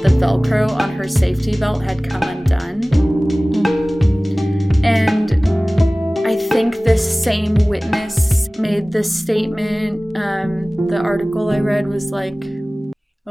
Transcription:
Already playing: A4
0.03 A#1 D3 A#3, kick
0.08 C4 A4, closed hi-hat
0.44 closed hi-hat
0.69 closed hi-hat
0.80 cross-stick, closed hi-hat
1.04 closed hi-hat
1.16 A1, kick, closed hi-hat
1.40 closed hi-hat
1.53 closed hi-hat
1.75 closed hi-hat
1.89 closed hi-hat
2.10 cross-stick, closed hi-hat
2.22 cross-stick, closed hi-hat
2.46 kick
2.60 closed hi-hat
2.82 closed hi-hat
2.91 D#2 F3 D4, kick, closed hi-hat
2.96 D#4 G4
3.30 closed hi-hat
3.54 closed hi-hat
3.65 A#4, cross-stick, closed hi-hat
3.89 closed hi-hat
4.01 G2, kick, closed hi-hat
4.25 closed hi-hat
4.37 G4, closed hi-hat
4.60 closed hi-hat
4.70 kick, closed hi-hat
4.96 closed hi-hat
5.08 cross-stick, closed hi-hat
5.31 kick
5.41 F2 G3 A3 F4
5.46 G4 E5, closed hi-hat
5.68 closed hi-hat
5.78 E4, kick, closed hi-hat
6.16 G4, closed hi-hat
6.40 closed hi-hat
6.51 A4, cross-stick, closed hi-hat
6.75 closed hi-hat
6.87 E2, kick, closed hi-hat
7.10 closed hi-hat
7.23 closed hi-hat
7.46 closed hi-hat
7.56 kick, closed hi-hat
7.81 cross-stick, closed hi-hat
7.93 cross-stick, closed hi-hat
8.17 kick, closed hi-hat
8.31 kick, closed hi-hat
8.54 closed hi-hat
8.65 E3 G3 A3
9.36 A3 A4
10.43 E3 G3 A3
10.78 F3 F4
11.50 D3 G3 A3 C4 G4

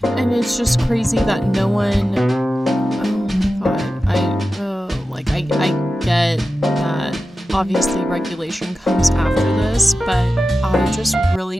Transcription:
Already playing: G2
0.03 G#3 A#3 C4 D4 F4, brush sweep, snare
0.42 snare
0.66 B2, snare
0.79 C3, snare
1.04 C#3
1.16 D3 G#3 A#3 C4 D4 F4, brush sweep, snare
1.42 C3
1.54 A#2, snare
1.80 A2
1.91 G#2, snare
2.16 B2, snare
2.29 C3, brush sweep, snare
2.66 G3 A3 C4 D#4 F4, snare
2.91 snare
3.04 snare
3.28 F#3, snare
3.41 G3, brush sweep, snare
3.65 D#3 G3 A3 C4 D#4 F4
3.78 C3, snare
4.03 G2
4.14 G3 A3 C4 D#4 F4, snare
4.39 snare
4.52 brush sweep, snare
4.89 C3, snare
5.27 D3, snare
5.51 G3 A#3 C4 D4 E4, snare
5.64 brush sweep, snare
6.01 A#2, snare
6.38 D3, snare
6.62 G3 A3 C4 F4 D#5, snare
6.76 brush sweep, snare
7.13 F3, snare
7.37 snare
7.50 G3, snare
7.74 G3 A#3 C4 D4 E4, snare
7.87 brush sweep, snare
8.25 snare
8.49 snare
8.61 snare
8.86 G3 A3 C4 D#4 F4, snare
8.98 F1, ride
9.25 C5
9.36 G1 G3 A3 C4 D#4, hi-hat pedal, ride
9.61 kick, ride
9.73 A1 G4, hi-hat pedal, ride
9.98 A#4, muted upright bass stroke
10.11 A#1, ride
10.37 D5
10.48 C2, hi-hat pedal, ride
10.73 F3 G#3 C4 D4, ride
10.86 D2, hi-hat pedal, ride
11.13 F5
11.23 F2, ride

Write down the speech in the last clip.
And it's just crazy that no one Oh my god. I oh like I I get that obviously regulation comes after this, but I just really